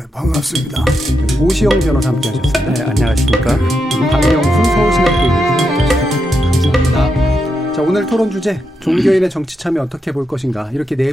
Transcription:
0.24 C2 C3
0.34 D3, closed hi-hat
0.46 C4 D#4
0.55 C3 G4, closed hi-hat, claves
0.76 C3, kick, claves
0.79 kick
0.81 kick
0.84 G1, kick
0.87 D3, kick, cross-stick, closed hi-hat
0.89 kick, closed hi-hat
0.92 kick, closed hi-hat
0.94 kick, closed hi-hat
0.97 closed hi-hat
1.00 closed hi-hat
1.03 closed hi-hat
1.05 C2 C3, closed hi-hat
1.08 closed hi-hat
1.29 G1 C3, closed hi-hat
1.39 D3
1.50 closed hi-hat
1.60 C3
1.71 cross-stick, claves
1.81 C3, kick, closed hi-hat
1.92 C2 D3
2.02 closed hi-hat
2.13 C3
2.23 closed hi-hat, claves
2.33 C3
2.44 D3, kick, claves
2.55 G1, cross-stick, closed hi-hat
2.65 C3
2.76 closed hi-hat
2.86 C3
2.96 D3, kick, closed hi-hat
3.07 C2, claves
3.17 C3, closed hi-hat
3.28 claves
3.33 cross-stick
3.38 A#1 C3, kick
3.42 kick
3.45 D3, kick
3.49 kick, closed hi-hat
3.52 kick
3.56 F2 F3 C4 G4 G5, kick
3.70 C3, closed hi-hat
3.91 C3, closed hi-hat, claves
3.98 D3 D#4 A4
4.12 kick, claves
4.22 C2 C3, kick, cross-stick, closed hi-hat
4.25 kick, cross-stick
4.28 kick, cross-stick
4.30 kick, cross-stick
4.43 F2 C3 F4, closed hi-hat
4.54 D3
4.64 F1, closed hi-hat
4.75 C3
4.96 C3
5.06 D3, cross-stick, claves
5.09 claves
5.12 claves
5.14 kick, claves
5.17 claves
5.20 claves
5.22 claves
5.25 F2 C3 F4, claves
5.48 C3
5.59 D3, closed hi-hat, claves
5.69 D4
5.80 C3, kick, claves
5.90 C2, cross-stick, closed hi-hat
6.01 C3
6.11 D3 C4, closed hi-hat
6.32 C3, kick, closed hi-hat
6.43 F2, claves
6.53 C3, closed hi-hat
6.64 D3, claves
6.74 D#2, kick, cross-stick
6.85 C3, closed hi-hat
6.95 C2 C3 D#4, kick
7.01 C4
7.08 D#4
7.14 C2 C3 D#4 G4, kick

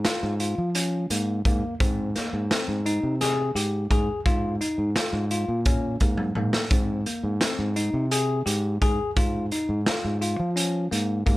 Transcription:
0.05 F4, snare, closed hi-hat
0.23 G#2
0.40 F4, closed hi-hat
0.58 F3
0.75 C#4, closed hi-hat
1.10 G#2 A#3, closed hi-hat
1.45 G#2 A#3, kick, closed hi-hat
1.80 G#2 C4, kick, closed hi-hat
2.16 A#3, snare, closed hi-hat
2.33 G#2
2.51 C4, snare, closed hi-hat
2.68 G#2
2.86 D#4, closed hi-hat
3.03 C3
3.21 G#4, snare, closed hi-hat
3.55 G#2 G4, closed hi-hat
3.90 G#2 G#4, kick, closed hi-hat
4.26 G#2 F4, kick, closed hi-hat
4.61 D#4, closed hi-hat
4.78 G#2
4.96 F4, snare, closed hi-hat
5.13 G#2
5.31 F4, closed hi-hat
5.48 A#2
5.65 C#4, kick, closed hi-hat
6.00 G#2 A#3, kick, closed hi-hat
6.17 high tom
6.35 G#2 A#3, mid tom
6.53 snare
6.70 G#2 C4, kick, closed hi-hat
7.06 A#3, closed hi-hat
7.23 G#2
7.41 C4, snare, closed hi-hat
7.59 G#2
7.76 D#4, closed hi-hat
7.93 C3
8.11 G#4, closed hi-hat
8.46 G#2 G4, closed hi-hat
8.81 G#2 G#4, kick, closed hi-hat
9.16 G#2 F4, kick, closed hi-hat
9.51 D#4, closed hi-hat
9.69 G#2
9.86 F4, snare, closed hi-hat
10.04 G#2
10.21 F4, closed hi-hat
10.40 F3
10.56 C#4, closed hi-hat
10.91 G#2 A#3, closed hi-hat
11.26 G#2 A#3, kick, closed hi-hat

